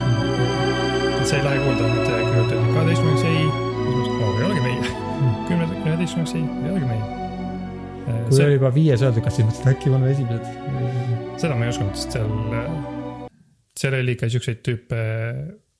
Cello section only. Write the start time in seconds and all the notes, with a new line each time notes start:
0.01 G4
1.51 E4
2.62 C#4
3.75 B3
4.94 A3
5.79 G3
6.23 F#3
8.85 D4
9.61 G4
10.01 F#4
10.39 F#4
10.77 G4
11.14 F#4
11.88 E4
12.24 D4